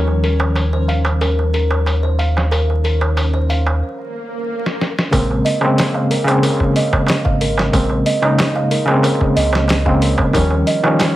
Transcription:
0.00 3.82 D#2 medium
0.00 5.07 D#3 medium
0.00 5.08 F3 medium
0.00 5.09 G3 medium
0.00 3.82 C#4 medium
0.00 5.11 C#4 medium
0.07 darbuka tek soft
0.24 0.71 A#4 medium
0.24 open hi-hat medium
0.40 darbuka tek medium
0.56 open hi-hat medium
0.56 darbuka tek medium
0.73 0.87 C5 medium
0.73 darbuka tek soft
0.88 1.19 F5 medium
0.88 open hi-hat medium
1.05 closed hi-hat soft
1.05 darbuka tek medium
1.21 1.37 A#4 medium
1.21 open hi-hat medium
1.21 darbuka tek medium
1.39 darbuka tek soft
1.54 2.02 A#4 medium
1.54 open hi-hat medium
1.71 darbuka tek medium
1.86 open hi-hat medium
1.86 darbuka tek medium
2.03 2.17 C5 medium
2.03 darbuka tek soft
2.19 2.50 F5 medium
2.19 open hi-hat medium
2.37 snare soft
2.37 darbuka tek medium
2.51 2.68 A#4 medium
2.51 open hi-hat medium
2.51 darbuka tek medium
2.70 darbuka tek soft
2.84 3.32 A#4 medium
2.84 open hi-hat medium
3.01 darbuka tek medium
3.17 open hi-hat medium
3.17 darbuka tek medium
3.33 3.48 C5 medium
3.33 darbuka tek soft
3.50 3.80 F5 medium
3.50 open hi-hat medium
3.67 darbuka tek medium
3.82 swell medium
4.66 snare soft
4.81 snare medium
4.99 snare medium
5.11 5.41 A#1 loud
5.11 5.57 C#3 medium
5.11 5.58 G#3 medium
5.11 5.58 A#3 medium
5.11 5.59 C4 medium
5.11 5.29 A#4 medium
5.11 kick loud
5.11 open hi-hat medium
5.11 darbuka tek medium
5.31 darbuka tek soft
5.45 5.93 D#5 medium
5.45 open hi-hat medium
5.61 6.23 C#3 medium
5.61 6.23 G#3 medium
5.61 6.24 A#3 medium
5.61 6.24 C4 loud
5.61 darbuka tek medium
5.78 snare loud
5.78 open hi-hat medium
5.78 darbuka tek medium
5.94 6.10 F5 medium
5.94 darbuka tek soft
6.11 6.27 A#4 medium
6.11 open hi-hat medium
6.24 7.68 C#3 loud
6.24 7.69 G#3 medium
6.24 7.70 A#3 medium
6.24 closed hi-hat soft
6.24 darbuka tek medium
6.30 7.71 C4 loud
6.43 6.59 A#4 medium
6.43 open hi-hat medium
6.43 darbuka tek medium
6.60 kick medium
6.60 darbuka tek soft
6.76 7.24 D#5 medium
6.76 open hi-hat medium
6.93 kick loud
6.93 darbuka tek medium
7.07 snare loud
7.07 open hi-hat medium
7.07 darbuka tek medium
7.25 7.70 G#1 medium
7.25 7.40 F5 medium
7.25 kick loud
7.25 darbuka tek soft
7.41 7.57 A#4 medium
7.41 open hi-hat medium
7.58 snare soft
7.58 darbuka tek medium
7.73 8.02 A#1 loud
7.73 8.18 C#3 medium
7.73 8.19 G#3 medium
7.73 8.19 A#3 medium
7.73 8.20 C4 medium
7.73 7.90 A#4 medium
7.73 kick loud
7.73 open hi-hat medium
7.73 darbuka tek medium
7.90 darbuka tek soft
8.06 8.54 D#5 medium
8.06 open hi-hat medium
8.22 8.83 C#3 medium
8.22 8.84 G#3 medium
8.22 8.85 A#3 medium
8.22 8.85 D#4 loud
8.22 darbuka tek medium
8.38 snare loud
8.38 open hi-hat medium
8.38 darbuka tek medium
8.55 8.70 F5 medium
8.55 darbuka tek soft
8.71 8.87 A#4 medium
8.71 open hi-hat medium
8.86 9.81 C#3 loud
8.86 9.82 G#3 medium
8.86 9.83 A#3 loud
8.86 darbuka tek medium
8.91 9.83 C4 loud
9.03 9.20 A#4 medium
9.03 open hi-hat medium
9.03 darbuka tek medium
9.21 kick medium
9.21 darbuka tek soft
9.36 10.15 C#2 medium
9.36 9.84 D#5 medium
9.36 open hi-hat medium
9.53 snare soft
9.53 darbuka tek medium
9.68 snare loud
9.68 open hi-hat medium
9.68 darbuka tek medium
9.85 10.30 C#3 medium
9.85 10.31 G#3 medium
9.85 10.31 A#3 medium
9.85 10.32 C4 loud
9.85 10.01 F5 medium
9.85 kick medium
9.85 darbuka tek soft
10.02 10.18 A#4 medium
10.02 open hi-hat medium
10.18 kick medium
10.18 darbuka tek medium
10.33 10.63 D#2 medium
10.33 10.79 D#3 medium
10.33 10.80 F3 medium
10.33 10.80 G3 medium
10.33 10.81 C#4 medium
10.33 10.50 A#4 medium
10.33 kick loud
10.33 open hi-hat medium
10.33 darbuka tek medium
10.50 darbuka tek soft
10.67 11.15 D#5 medium
10.67 open hi-hat medium
10.84 11.16 D#3 loud
10.84 11.16 F3 medium
10.84 11.16 G3 medium
10.84 11.16 C#4 loud
10.84 darbuka tek medium
10.99 snare loud
10.99 open hi-hat medium
10.99 darbuka tek medium

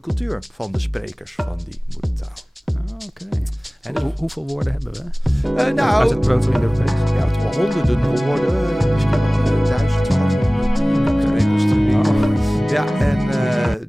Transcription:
0.10 kick medium
0.10 shaker soft
0.30 shaker soft
0.43 shaker medium
0.62 shaker soft
0.75 kick loud
0.75 shaker soft
0.95 shaker soft
1.08 shaker medium
1.27 shaker soft
1.39 kick medium
1.39 snare medium
1.39 shaker soft
1.59 shaker soft
1.72 shaker medium
1.91 shaker soft
2.03 kick medium
2.03 shaker soft
2.23 shaker soft
2.37 shaker medium
2.56 shaker soft
2.68 kick loud
2.68 shaker soft
2.88 shaker soft
3.01 shaker medium
3.20 shaker soft
3.32 kick loud
3.32 shaker soft
3.52 shaker soft
3.65 shaker medium
3.84 shaker soft
3.96 kick medium
3.96 snare medium
3.96 shaker soft
4.16 shaker soft
4.30 shaker medium
4.49 shaker soft
4.61 kick medium
4.61 shaker soft
4.81 shaker soft
4.95 shaker medium
5.14 shaker soft
5.25 5.39 C#2 medium
5.25 10.38 B4 medium
5.25 10.38 E5 medium
5.25 10.38 G#5 medium
5.25 10.38 C#6 medium
5.25 kick loud
5.25 shaker soft
5.44 5.72 D#3 medium
5.44 5.72 G#3 medium
5.44 5.73 C#4 medium
5.44 5.73 F#4 medium
5.44 5.73 B4 medium
5.44 shaker soft
5.59 darbuka tek soft
5.59 shaker medium
5.75 7.98 D#3 medium
5.75 7.98 G#3 medium
5.75 7.99 C#4 medium
5.75 7.99 F#4 medium
5.75 shaker soft
5.80 8.00 B4 medium
5.90 kick loud
5.90 shaker soft
6.11 shaker soft
6.22 7.45 G#1 medium
6.22 shaker medium
6.42 darbuka tek soft
6.42 shaker soft
6.55 kick medium
6.55 snare medium
6.55 darbuka dum medium
6.55 shaker soft
6.75 shaker soft
6.88 darbuka tek medium
6.88 shaker medium
7.07 darbuka ka soft
7.07 shaker soft
7.19 kick medium
7.19 shaker soft
7.40 shaker soft
7.53 shaker medium
7.71 darbuka ka medium
7.71 shaker soft
7.84 7.97 C#2 medium
7.84 kick medium
7.84 shaker soft
8.02 8.15 D#3 medium
8.02 8.16 G#3 medium
8.02 8.16 C#4 medium
8.02 8.16 F#4 medium
8.02 8.16 B4 medium
8.02 darbuka dum medium
8.02 shaker soft
8.17 shaker medium
8.34 9.42 D#3 medium
8.34 9.43 G#3 medium
8.34 9.43 C#4 medium
8.34 9.44 F#4 medium
8.34 shaker soft
8.38 9.44 B4 medium
8.48 kick loud
8.48 shaker soft
8.68 shaker soft
8.80 9.71 G#1 medium
8.80 darbuka dum medium
8.80 shaker medium
9.00 shaker soft
9.13 snare medium
9.13 shaker soft
9.33 shaker soft
9.45 9.63 D#3 medium
9.45 9.64 G#3 medium
9.45 9.64 C#4 medium
9.45 9.64 F#4 medium
9.45 9.64 B4 medium
9.45 shaker medium
9.65 shaker soft
9.77 10.02 G#1 medium
9.77 10.45 G#3 medium
9.77 shaker soft
9.97 darbuka ka soft
9.97 shaker soft
10.10 10.34 F#2 medium
10.10 darbuka dum medium
10.10 shaker medium
10.30 shaker soft
10.42 10.55 G#1 medium
10.42 10.73 G#3 medium
10.42 10.78 B3 loud
10.42 13.74 G#4 medium
10.42 13.74 D#5 medium
10.42 13.74 F#5 medium
10.42 13.74 B5 medium
10.42 kick loud
10.42 shaker soft
10.63 shaker soft
10.74 11.38 D#3 medium
10.74 11.41 C#4 loud
10.74 darbuka tek soft
10.74 shaker medium
10.94 mid tom medium
10.94 shaker soft
11.07 kick loud
11.07 snare medium
11.07 shaker soft
11.27 shaker soft
11.39 12.62 G#2 medium
11.39 11.70 G#3 medium
11.39 12.04 D#4 loud
11.39 shaker medium
11.59 darbuka tek soft
11.59 shaker soft
11.71 12.03 D#4 medium
11.71 kick medium
11.71 mid tom medium
11.71 darbuka dum medium
11.71 shaker soft
11.91 shaker soft
12.04 12.34 C#4 loud
12.04 12.53 D#4 medium
12.04 darbuka tek medium
12.04 shaker medium
12.23 snare medium
12.23 darbuka ka soft
12.23 shaker soft
12.36 13.02 B3 loud
12.36 kick medium
12.36 shaker soft
12.55 12.68 D#3 medium
12.55 mid tom medium
12.55 shaker soft
12.69 shaker medium
12.87 13.00 F#3 medium
12.87 darbuka ka medium
12.87 shaker soft
13.00 13.14 G#1 medium
13.00 13.74 G#3 loud
13.00 13.32 G#3 medium
13.00 kick loud
13.00 shaker soft
13.20 shaker soft
13.32 13.74 D#3 medium
13.32 mid tom medium
13.32 shaker medium
13.52 shaker soft
13.65 kick loud
13.65 snare medium
13.65 shaker soft

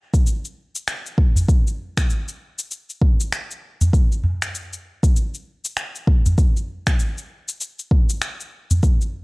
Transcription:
0.14 kick loud
0.14 cabasa medium
0.27 cabasa medium
0.45 cabasa soft
0.75 cabasa medium
0.88 finger snap medium
0.88 cabasa soft
1.06 cabasa soft
1.18 kick medium
1.36 udu medium
1.36 cabasa medium
1.49 kick loud
1.49 cabasa medium
1.67 cabasa soft
1.97 finger snap medium
1.97 kick loud
1.97 cabasa medium
2.10 cabasa medium
2.28 cabasa soft
2.59 cabasa medium
2.71 cabasa medium
2.90 cabasa soft
3.02 kick loud
3.20 cabasa medium
3.33 finger snap medium
3.33 cabasa medium
3.51 cabasa soft
3.81 udu medium
3.81 cabasa medium
3.93 kick loud
3.93 cabasa medium
4.12 cabasa soft
4.24 udu medium
4.42 finger snap medium
4.42 cabasa medium
4.55 cabasa medium
4.73 cabasa soft
5.03 kick loud
5.03 cabasa medium
5.16 cabasa medium
5.34 cabasa soft
5.65 cabasa medium
5.77 finger snap medium
5.77 cabasa medium
5.95 cabasa soft
6.07 kick loud
6.26 udu medium
6.26 cabasa medium
6.38 kick loud
6.38 cabasa medium
6.57 cabasa soft
6.87 finger snap medium
6.87 kick loud
6.87 cabasa medium
6.99 cabasa medium
7.18 cabasa soft
7.48 cabasa medium
7.61 cabasa medium
7.79 cabasa soft
7.91 kick loud
8.10 cabasa medium
8.22 finger snap medium
8.22 cabasa medium
8.40 cabasa soft
8.71 udu medium
8.71 cabasa medium
8.83 kick loud
8.83 cabasa medium
9.01 cabasa soft

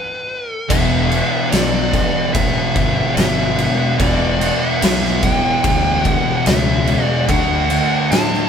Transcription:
0.00 0.49 B4 medium
0.49 0.73 A4 medium
0.69 1.20 E1 loud
0.69 1.10 E2 medium
0.69 1.09 B2 loud
0.69 1.11 E3 loud
0.69 1.50 E5 loud
0.69 kick loud
0.69 crash loud
0.69 crash medium
1.10 1.51 E2 medium
1.10 1.51 B2 medium
1.10 1.52 E3 loud
1.10 crash medium
1.51 2.02 B1 loud
1.51 1.92 E2 medium
1.51 1.92 B2 medium
1.51 1.94 E3 medium
1.51 2.33 D5 medium
1.51 snare loud
1.51 crash loud
1.93 2.33 E2 loud
1.93 2.34 B2 loud
1.93 2.34 E3 loud
1.93 kick medium
1.93 snare soft
1.93 crash medium
2.33 2.60 A1 medium
2.33 2.74 E2 medium
2.33 2.75 B2 medium
2.33 2.75 E3 loud
2.33 3.15 E5 medium
2.33 kick loud
2.33 crash medium
2.75 3.01 G1 medium
2.75 3.15 E2 loud
2.75 3.16 B2 loud
2.75 3.16 E3 loud
2.75 kick medium
2.75 crash medium
3.16 3.67 G1 medium
3.16 3.57 E2 medium
3.16 3.57 B2 loud
3.16 3.58 E3 loud
3.16 3.95 E5 medium
3.16 snare loud
3.16 crash medium
3.58 3.98 E2 medium
3.58 3.98 B2 medium
3.58 3.99 E3 loud
3.58 crash medium
3.99 4.50 E1 loud
3.99 4.39 E2 loud
3.99 4.40 B2 loud
3.99 4.40 E3 loud
3.99 4.60 D5 loud
3.99 kick loud
3.99 crash medium
4.40 4.80 E2 medium
4.40 4.81 B2 loud
4.40 4.81 E3 loud
4.40 crash medium
4.60 5.24 E5 loud
4.82 5.32 B1 medium
4.82 5.21 E2 loud
4.82 5.22 B2 loud
4.82 5.22 E3 medium
4.82 snare loud
4.82 crash loud
5.04 snare soft
5.22 5.63 E2 medium
5.22 5.63 B2 medium
5.22 5.64 E3 loud
5.22 6.07 G5 loud
5.22 kick medium
5.22 crash medium
5.64 6.14 D2 medium
5.64 6.03 E2 medium
5.64 6.04 B2 loud
5.64 6.04 E3 loud
5.64 kick loud
5.64 crash medium
6.05 6.45 E2 loud
6.05 6.46 B2 loud
6.05 6.46 E3 loud
6.05 6.51 F#5 loud
6.05 kick medium
6.05 crash medium
6.46 6.96 C#2 loud
6.46 6.86 E2 medium
6.46 6.87 B2 loud
6.46 6.87 E3 loud
6.46 7.03 E5 loud
6.46 snare loud
6.46 crash medium
6.87 7.26 E2 loud
6.87 7.26 B2 loud
6.87 7.27 E3 loud
6.87 crash medium
7.03 7.25 D5 loud
7.28 7.78 D2 loud
7.28 7.69 D3 loud
7.28 7.69 A3 loud
7.28 7.70 D4 loud
7.28 8.11 F#5 loud
7.28 kick loud
7.28 crash medium
7.70 8.10 D3 loud
7.70 8.10 A3 loud
7.70 8.11 D4 loud
7.70 crash medium
8.11 8.48 A2 medium
8.11 8.48 D3 medium
8.11 8.48 A3 medium
8.11 8.48 D4 medium
8.11 8.48 A5 loud
8.11 snare loud
8.11 crash medium
8.34 snare soft

